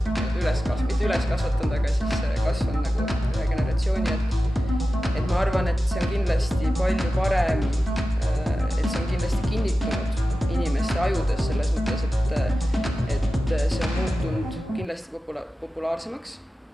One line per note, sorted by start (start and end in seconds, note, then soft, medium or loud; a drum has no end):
0.05 0.23 A1 medium
0.05 0.15 A3 loud
0.05 closed hi-hat soft
0.17 0.24 A3 loud
0.17 kick loud
0.17 clap loud
0.17 closed hi-hat medium
0.30 closed hi-hat soft
0.41 0.60 A1 loud
0.41 0.56 A2 loud
0.41 open hi-hat medium
0.54 0.58 G3 loud
0.54 closed hi-hat soft
0.65 0.77 A2 loud
0.65 kick loud
0.65 closed hi-hat medium
0.79 0.85 C4 loud
0.79 closed hi-hat soft
0.90 1.08 A1 loud
0.90 0.94 E3 medium
0.90 open hi-hat loud
1.03 1.13 A3 loud
1.03 closed hi-hat soft
1.14 1.22 A2 medium
1.14 kick loud
1.14 clap loud
1.14 closed hi-hat medium
1.27 1.34 B2 loud
1.27 closed hi-hat soft
1.39 1.57 G1 medium
1.39 1.46 A2 medium
1.39 open hi-hat medium
1.52 1.61 A2 medium
1.52 closed hi-hat soft
1.63 1.74 C3 medium
1.63 kick loud
1.63 closed hi-hat medium
1.76 1.83 A2 medium
1.76 closed hi-hat soft
1.87 1.97 A1 medium
1.87 open hi-hat loud
2.01 2.18 A1 medium
2.01 2.10 A3 loud
2.01 closed hi-hat soft
2.12 2.19 A3 loud
2.12 kick loud
2.12 clap loud
2.12 closed hi-hat medium
2.25 closed hi-hat soft
2.36 2.55 A1 loud
2.36 2.51 A2 loud
2.36 open hi-hat loud
2.49 2.53 G3 loud
2.49 closed hi-hat soft
2.61 2.72 A2 loud
2.61 kick loud
2.61 closed hi-hat medium
2.74 2.80 C4 loud
2.74 closed hi-hat soft
2.85 3.03 A1 loud
2.85 2.89 E3 medium
2.85 open hi-hat loud
2.98 3.08 A3 loud
2.98 closed hi-hat soft
3.09 3.17 A2 medium
3.09 kick loud
3.09 clap loud
3.09 closed hi-hat medium
3.22 3.29 B2 loud
3.22 closed hi-hat soft
3.34 3.52 G1 medium
3.34 3.41 A2 medium
3.34 open hi-hat medium
3.47 3.56 A2 medium
3.47 closed hi-hat soft
3.58 3.69 C3 loud
3.58 kick loud
3.58 closed hi-hat medium
3.71 3.78 A2 medium
3.71 closed hi-hat soft
3.82 3.92 A1 medium
3.82 open hi-hat loud
3.96 4.13 A1 medium
3.96 4.05 A3 loud
3.96 closed hi-hat soft
4.07 4.14 A3 loud
4.07 kick loud
4.07 clap loud
4.07 closed hi-hat medium
4.20 closed hi-hat soft
4.31 4.50 A1 loud
4.31 4.46 A2 loud
4.31 open hi-hat medium
4.45 4.48 G3 loud
4.45 closed hi-hat soft
4.56 4.67 A2 loud
4.56 kick loud
4.56 closed hi-hat medium
4.69 4.75 C4 loud
4.69 closed hi-hat soft
4.80 4.99 A1 loud
4.80 4.85 E3 medium
4.80 open hi-hat loud
4.93 5.03 A3 loud
4.93 closed hi-hat soft
5.04 5.12 A2 medium
5.04 kick loud
5.04 clap loud
5.04 closed hi-hat medium
5.18 5.24 B2 loud
5.18 kick medium
5.18 closed hi-hat soft
5.29 5.47 G1 medium
5.29 5.36 A2 loud
5.29 open hi-hat medium
5.42 5.51 A2 medium
5.42 closed hi-hat soft
5.53 5.64 C3 loud
5.53 kick loud
5.53 closed hi-hat medium
5.66 5.73 A2 medium
5.66 closed hi-hat soft
5.78 5.87 A1 medium
5.78 open hi-hat loud
5.91 6.08 A1 medium
5.91 6.00 A3 medium
5.91 closed hi-hat soft
6.02 6.10 A3 loud
6.02 kick loud
6.02 clap loud
6.02 closed hi-hat medium
6.15 closed hi-hat soft
6.26 6.45 A1 loud
6.26 6.42 A2 loud
6.26 open hi-hat medium
6.40 6.44 G3 loud
6.40 closed hi-hat soft
6.51 6.62 A2 loud
6.51 kick loud
6.51 closed hi-hat medium
6.51 shaker soft
6.64 6.70 C4 loud
6.64 closed hi-hat soft
6.64 shaker soft
6.75 6.94 A1 medium
6.75 6.80 E3 medium
6.75 open hi-hat loud
6.75 shaker medium
6.89 6.98 A3 loud
6.89 closed hi-hat soft
6.89 shaker soft
7.00 7.07 A2 medium
7.00 kick loud
7.00 clap loud
7.00 closed hi-hat medium
7.00 shaker soft
7.13 7.19 B2 loud
7.13 closed hi-hat soft
7.13 shaker soft
7.24 7.42 G1 medium
7.24 7.32 A2 loud
7.24 open hi-hat medium
7.24 shaker medium
7.37 7.47 A2 medium
7.37 closed hi-hat soft
7.37 shaker soft
7.49 7.60 C3 loud
7.49 kick loud
7.49 closed hi-hat medium
7.49 shaker soft
7.62 7.68 A2 medium
7.62 snare medium
7.62 closed hi-hat soft
7.62 shaker soft
7.73 7.82 A1 medium
7.73 open hi-hat loud
7.73 shaker medium
7.86 8.03 A1 medium
7.86 7.95 A3 loud
7.86 closed hi-hat soft
7.86 shaker soft
7.97 8.05 A3 loud
7.97 kick loud
7.97 snare medium
7.97 clap loud
7.97 closed hi-hat medium
7.97 shaker soft
8.10 closed hi-hat soft
8.10 shaker soft
8.22 8.40 A1 loud
8.22 8.37 A2 loud
8.22 open hi-hat medium
8.22 shaker medium
8.35 8.39 G3 loud
8.35 closed hi-hat soft
8.35 shaker soft
8.46 8.57 A2 loud
8.46 kick loud
8.46 closed hi-hat medium
8.46 shaker soft
8.59 8.66 C4 loud
8.59 closed hi-hat soft
8.59 shaker soft
8.70 8.89 A1 loud
8.70 8.75 E3 medium
8.70 open hi-hat loud
8.70 shaker medium
8.84 8.93 A3 loud
8.84 snare medium
8.84 shaker soft
8.95 9.02 A2 medium
8.95 kick loud
8.95 clap loud
8.95 closed hi-hat medium
8.95 shaker soft
9.08 9.14 B2 loud
9.08 closed hi-hat soft
9.08 shaker soft
9.19 9.38 G1 medium
9.19 9.27 A2 loud
9.19 open hi-hat medium
9.19 shaker medium
9.32 9.42 A2 medium
9.32 snare medium
9.32 closed hi-hat soft
9.32 shaker soft
9.44 9.55 C3 loud
9.44 kick loud
9.44 closed hi-hat medium
9.44 shaker soft
9.57 9.63 A2 medium
9.57 snare medium
9.57 closed hi-hat soft
9.57 shaker soft
9.68 9.78 A1 medium
9.68 open hi-hat loud
9.68 shaker medium
9.81 9.98 A1 medium
9.81 9.91 A3 loud
9.81 snare medium
9.81 closed hi-hat soft
9.81 shaker soft
9.92 10.00 A3 medium
9.92 kick loud
9.92 snare medium
9.92 clap loud
9.92 closed hi-hat medium
9.92 shaker soft
10.05 closed hi-hat soft
10.05 shaker soft
10.17 10.35 A1 loud
10.17 10.31 A2 loud
10.17 open hi-hat medium
10.17 shaker medium
10.30 10.34 G3 loud
10.30 closed hi-hat soft
10.30 shaker soft
10.41 10.52 A2 loud
10.41 kick loud
10.41 closed hi-hat medium
10.41 shaker soft
10.54 10.61 C4 loud
10.54 closed hi-hat soft
10.54 shaker soft
10.65 10.84 A1 loud
10.65 10.70 E3 medium
10.65 open hi-hat loud
10.65 shaker medium
10.79 10.88 A3 loud
10.79 closed hi-hat soft
10.79 shaker soft
10.90 10.97 A2 medium
10.90 kick loud
10.90 clap loud
10.90 closed hi-hat medium
10.90 shaker soft
11.03 11.09 B2 loud
11.03 closed hi-hat soft
11.03 shaker soft
11.14 11.33 G1 medium
11.14 11.22 A2 medium
11.14 open hi-hat medium
11.14 shaker medium
11.28 11.37 A2 medium
11.28 closed hi-hat soft
11.28 shaker soft
11.39 11.50 C3 loud
11.39 kick loud
11.39 closed hi-hat loud
11.39 shaker soft
11.52 11.58 A2 medium
11.52 snare medium
11.52 closed hi-hat soft
11.52 shaker soft
11.63 11.73 A1 medium
11.63 open hi-hat loud
11.63 shaker medium
11.76 11.94 A1 medium
11.76 11.86 A3 loud
11.76 closed hi-hat soft
11.76 shaker soft
11.87 11.95 A3 loud
11.87 kick loud
11.87 snare medium
11.87 clap loud
11.87 closed hi-hat medium
11.87 shaker soft
12.01 closed hi-hat soft
12.01 shaker soft
12.12 12.30 A1 loud
12.12 12.27 A2 loud
12.12 open hi-hat medium
12.12 shaker medium
12.25 12.29 G3 loud
12.25 closed hi-hat soft
12.25 shaker soft
12.36 12.47 A2 loud
12.36 kick loud
12.36 closed hi-hat loud
12.36 shaker soft
12.49 12.56 C4 loud
12.49 snare soft
12.49 closed hi-hat soft
12.49 shaker soft
12.61 12.79 A1 loud
12.61 12.65 E3 medium
12.61 open hi-hat loud
12.61 shaker medium
12.74 12.83 A3 loud
12.74 snare medium
12.74 closed hi-hat soft
12.74 shaker soft
12.85 12.92 A2 medium
12.85 kick loud
12.85 clap loud
12.85 closed hi-hat loud
12.85 shaker soft
12.98 13.05 B2 loud
12.98 kick medium
12.98 closed hi-hat soft
12.98 shaker soft
13.09 13.28 G1 medium
13.09 13.17 A2 loud
13.09 open hi-hat medium
13.09 shaker medium
13.23 13.32 A2 medium
13.23 snare medium
13.23 closed hi-hat soft
13.23 shaker soft
13.34 13.45 C3 loud
13.34 kick loud
13.34 closed hi-hat medium
13.34 shaker soft
13.47 13.53 A2 medium
13.47 snare medium
13.47 closed hi-hat soft
13.47 shaker soft
13.58 13.68 A1 medium
13.58 open hi-hat loud
13.58 shaker medium
13.71 13.89 A1 medium
13.71 13.78 A2 loud
13.71 snare medium
13.71 closed hi-hat soft
13.71 shaker soft
13.83 14.09 A3 medium
13.83 kick loud
13.83 snare medium
13.83 clap loud
13.83 closed hi-hat loud
13.83 shaker soft
13.96 closed hi-hat soft
13.96 high tom medium
13.96 shaker soft
14.07 14.25 A2 medium
14.07 14.11 B2 medium
14.07 kick medium
14.07 open hi-hat medium
14.07 mid tom medium
14.07 shaker medium
14.20 14.29 A2 loud
14.20 closed hi-hat soft
14.20 mid tom medium
14.20 shaker soft
14.31 14.42 A2 medium
14.31 shaker soft
14.44 14.51 C4 medium
14.44 shaker soft
14.56 14.60 E3 medium
14.56 shaker medium
14.69 14.78 A3 loud
14.80 14.85 A2 medium
14.80 shaker soft